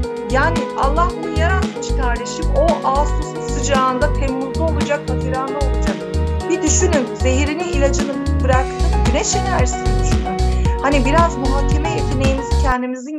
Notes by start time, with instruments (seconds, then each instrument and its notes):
Already playing: string section B3
0.03 string section D#3 G#3 G#4, grand piano A#4, closed hi-hat
0.17 closed hi-hat
0.30 analog synth bass G#1, closed hi-hat
0.43 analog synth bass G#1, grand piano B4, closed hi-hat
0.56 snare, clap, closed hi-hat
0.70 closed hi-hat
0.83 analog synth bass G#1, grand piano A#4, closed hi-hat
0.96 analog synth bass G#1, closed hi-hat
1.10 closed hi-hat
1.23 grand piano G#4, closed hi-hat
1.36 analog synth bass D#2, closed hi-hat
1.49 analog synth bass D#2, closed hi-hat
1.63 snare, clap, closed hi-hat
1.76 grand piano A#4, closed hi-hat
1.89 analog synth bass G#1, closed hi-hat
2.03 analog synth bass G#1, closed hi-hat
2.16 string section F#4, grand piano B4, closed hi-hat
2.29 closed hi-hat
2.42 analog synth bass G#1, closed hi-hat
2.56 analog synth bass G#1, grand piano C#5, closed hi-hat
2.69 snare, clap, closed hi-hat
2.82 closed hi-hat
2.95 analog synth bass G#1, grand piano B4, closed hi-hat
3.09 analog synth bass G#1, closed hi-hat
3.22 closed hi-hat
3.35 grand piano A#4, closed hi-hat
3.48 analog synth bass G#1, closed hi-hat
3.62 analog synth bass G#1, closed hi-hat
3.75 snare, clap, closed hi-hat
3.88 grand piano B4, closed hi-hat
4.02 analog synth bass F#1, closed hi-hat
4.15 analog synth bass G#1, closed hi-hat
4.28 string section F#3 D#4, grand piano A#4, closed hi-hat
4.41 closed hi-hat
4.55 analog synth bass D#2, closed hi-hat
4.68 analog synth bass D#2, grand piano A#4, closed hi-hat
4.81 snare, clap, closed hi-hat
4.94 closed hi-hat
5.08 analog synth bass D#2, grand piano A#4, closed hi-hat
5.21 analog synth bass D#2, closed hi-hat
5.34 closed hi-hat
5.48 grand piano G#4, closed hi-hat
5.61 analog synth bass A#1, closed hi-hat
5.74 analog synth bass A#1, closed hi-hat
5.87 snare, clap, closed hi-hat
6.00 grand piano A#4, closed hi-hat
6.14 analog synth bass D#2, closed hi-hat
6.27 analog synth bass D#2, closed hi-hat
6.40 grand piano F#4, closed hi-hat
6.54 closed hi-hat
6.67 analog synth bass D#2, closed hi-hat
6.80 analog synth bass D#2, grand piano G#4, closed hi-hat
6.93 snare, clap, closed hi-hat
7.07 closed hi-hat
7.20 analog synth bass D#2, grand piano F#4, closed hi-hat
7.33 analog synth bass D#2, closed hi-hat
7.46 closed hi-hat
7.60 grand piano F4, closed hi-hat
7.73 analog synth bass A#1, closed hi-hat
7.86 analog synth bass A#1, closed hi-hat
8.00 snare, clap, closed hi-hat
8.13 grand piano C#4, closed hi-hat
8.26 analog synth bass D#2, closed hi-hat
8.40 analog synth bass D#2, closed hi-hat
8.53 string section D#3 F#3 B3 F#4, grand piano F#4 F#5, kick, closed hi-hat, crash
8.66 closed hi-hat
8.79 analog synth bass B1, open hi-hat
8.93 analog synth bass B1, grand piano G#4 G#5, closed hi-hat
9.06 kick, snare, clap, closed hi-hat
9.19 closed hi-hat
9.33 analog synth bass B1, grand piano F#4 F#5, open hi-hat
9.46 analog synth bass B1, open hi-hat
9.59 kick, closed hi-hat
9.72 grand piano F#4 F#5, closed hi-hat
9.86 analog synth bass F#1, open hi-hat, high tom
9.99 analog synth bass F#1, closed hi-hat
10.12 kick, snare, clap, closed hi-hat
10.25 grand piano F#4 F#5, closed hi-hat
10.39 analog synth bass B1, open hi-hat
10.52 analog synth bass B1, closed hi-hat
10.65 string section C#3 A#3 F#4, grand piano A#4 A#5, kick, closed hi-hat
10.79 closed hi-hat
10.92 analog synth bass F#1, open hi-hat
11.05 analog synth bass F#1, grand piano A#4 A#5, closed hi-hat
11.18 kick, snare, clap, closed hi-hat
11.32 closed hi-hat
11.45 analog synth bass F#1, grand piano A#4 A#5, open hi-hat
11.58 analog synth bass F#1, closed hi-hat
11.71 kick, closed hi-hat
11.85 grand piano G#4 G#5, closed hi-hat, high tom
11.98 analog synth bass F#1, open hi-hat
12.11 analog synth bass F#1, closed hi-hat, high tom
12.25 kick, snare, clap, closed hi-hat
12.38 grand piano A#4 A#5, closed hi-hat
12.51 analog synth bass C#2, open hi-hat
12.64 analog synth bass F#1, open hi-hat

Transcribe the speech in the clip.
Yani Allah bunu yaratmış kardeşim. O Ağustos'un sıcağında, Temmuz'da olacak, Haziran'da olacak. Bir düşünün zehirini ilacını bıraktım güneş enerjisini düşünün. Hani biraz muhakeme yeteneğimizi kendimizin